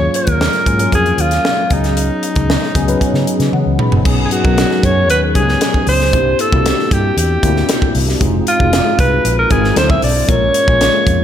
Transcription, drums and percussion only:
0.14 closed hi-hat
0.27 kick, closed hi-hat
0.41 snare
0.53 snare, closed hi-hat
0.66 kick, closed hi-hat
0.79 closed hi-hat
0.92 kick, closed hi-hat
1.06 closed hi-hat
1.18 closed hi-hat
1.31 snare, closed hi-hat
1.45 snare
1.70 kick, closed hi-hat
1.84 snare, closed hi-hat
1.97 closed hi-hat
2.23 closed hi-hat
2.36 kick, closed hi-hat
2.50 snare
2.63 snare
2.75 kick, closed hi-hat
2.88 closed hi-hat
3.01 kick, closed hi-hat
3.14 snare
3.27 closed hi-hat
3.40 snare, closed hi-hat
3.53 high tom
3.79 mid tom
3.92 floor tom
4.05 kick, crash
4.31 closed hi-hat
4.45 kick
4.58 snare, closed hi-hat
4.71 snare
4.83 kick, closed hi-hat
5.10 closed hi-hat
5.35 kick, closed hi-hat
5.49 snare
5.61 snare, closed hi-hat
5.74 kick
5.87 open hi-hat
6.01 snare
6.13 kick, closed hi-hat
6.39 closed hi-hat
6.53 kick
6.66 snare, closed hi-hat
6.79 snare
6.91 kick, closed hi-hat
7.18 closed hi-hat
7.43 kick, closed hi-hat
7.56 snare
7.69 snare, closed hi-hat
7.82 kick
7.95 open hi-hat
8.09 snare
8.21 kick, closed hi-hat
8.47 closed hi-hat
8.60 kick
8.73 snare, closed hi-hat
8.99 kick, closed hi-hat
9.25 closed hi-hat
9.51 kick, closed hi-hat
9.64 snare
9.76 snare, closed hi-hat
9.90 kick
10.02 open hi-hat
10.29 kick, closed hi-hat
10.54 closed hi-hat
10.68 kick
10.81 snare, closed hi-hat
11.07 kick, closed hi-hat

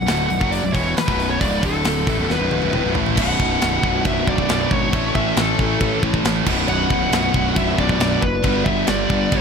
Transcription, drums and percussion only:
0.08 snare, open hi-hat
0.30 open hi-hat
0.41 kick
0.53 open hi-hat
0.75 kick, open hi-hat
0.97 snare, open hi-hat
1.08 kick
1.20 open hi-hat
1.41 kick, open hi-hat
1.63 kick, open hi-hat
1.85 snare, open hi-hat
2.07 kick, open hi-hat
2.30 snare
2.51 high tom
2.62 high tom
2.73 mid tom
2.95 floor tom
3.06 floor tom
3.17 kick, crash
3.40 kick
3.62 snare, crash
3.83 kick
4.05 kick, crash
4.27 kick
4.38 kick
4.49 snare, crash
4.71 kick
4.93 kick, crash
5.15 kick
5.37 snare, crash
5.59 kick
5.80 kick, crash
6.03 kick
6.14 kick
6.25 snare, crash
6.46 kick, crash
6.68 crash
6.90 kick
7.12 snare, crash
7.34 kick
7.56 kick, crash
7.78 kick
7.89 kick
8.00 snare, crash
8.22 kick
8.44 kick, crash
8.66 kick
8.87 snare, crash
9.10 kick
9.32 kick, crash

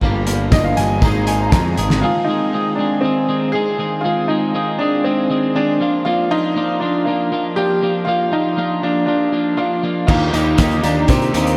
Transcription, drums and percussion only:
0.01 kick, tambourine
0.27 closed hi-hat, tambourine
0.52 kick, snare, tambourine
0.77 closed hi-hat, tambourine
1.02 kick, tambourine
1.27 closed hi-hat, tambourine
1.52 kick, snare, tambourine
1.77 closed hi-hat, tambourine
1.90 snare
10.08 kick, tambourine, crash
10.34 closed hi-hat, tambourine
10.58 kick, snare, closed hi-hat, tambourine
10.71 closed hi-hat
10.84 closed hi-hat, tambourine
11.08 kick, closed hi-hat, tambourine
11.22 closed hi-hat
11.34 closed hi-hat, tambourine
11.47 closed hi-hat

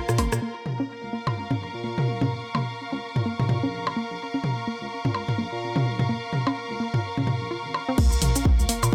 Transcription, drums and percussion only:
0.09 cross-stick, cabasa
0.18 open hi-hat, percussion blips
0.32 cross-stick, cabasa
0.66 high tom
1.27 mid tom, percussion blips
1.51 mid tom
1.98 high tom
2.21 mid tom, high tom
2.55 high tom, percussion blips
3.16 mid tom
3.40 mid tom, high tom
3.49 mid tom, high tom
3.87 percussion blips
4.44 high tom
5.05 mid tom
5.15 percussion blips
5.29 mid tom
5.76 high tom
5.99 mid tom, high tom
6.33 high tom
6.47 percussion blips
6.94 mid tom
7.18 mid tom, high tom
7.27 mid tom, high tom
7.74 percussion blips
7.98 kick, crash
8.12 cabasa
8.22 open hi-hat, high tom
8.36 open hi-hat, cabasa
8.45 kick
8.59 cabasa
8.69 open hi-hat
8.83 percussion blips, cabasa

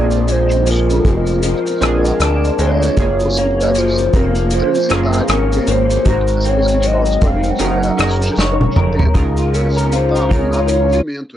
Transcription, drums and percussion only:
0.11 shaker
0.28 closed hi-hat, shaker
0.51 shaker
0.67 closed hi-hat, shaker
0.90 shaker
1.05 kick, closed hi-hat, shaker
1.27 shaker
1.43 closed hi-hat, shaker
1.67 shaker
1.82 cross-stick, closed hi-hat, shaker
2.05 shaker
2.20 cross-stick, closed hi-hat, shaker
2.44 shaker
2.59 closed hi-hat, shaker
2.82 shaker
2.97 kick, closed hi-hat, shaker
3.20 shaker
3.37 closed hi-hat, shaker
3.61 shaker
3.75 closed hi-hat, shaker
3.98 shaker
4.14 kick, closed hi-hat, shaker
4.35 shaker
4.51 closed hi-hat, shaker
4.75 shaker
4.90 cross-stick, closed hi-hat, shaker
5.13 shaker
5.28 cross-stick, closed hi-hat, shaker
5.52 shaker
5.67 closed hi-hat, shaker
5.90 shaker
6.06 kick, closed hi-hat, shaker
6.28 shaker
6.45 closed hi-hat, shaker
6.68 shaker
6.83 closed hi-hat, shaker
7.06 shaker
7.22 kick, closed hi-hat, shaker
7.43 shaker
7.59 closed hi-hat, shaker
7.83 shaker
7.99 cross-stick, closed hi-hat, shaker
8.22 shaker
8.39 snare
8.61 high tom
8.76 mid tom
8.99 floor tom
9.15 kick, closed hi-hat, shaker
9.37 shaker
9.54 closed hi-hat, shaker
9.78 shaker
9.92 closed hi-hat, shaker
10.16 shaker
10.31 kick, closed hi-hat, shaker
10.53 shaker
10.68 closed hi-hat, shaker
10.93 shaker

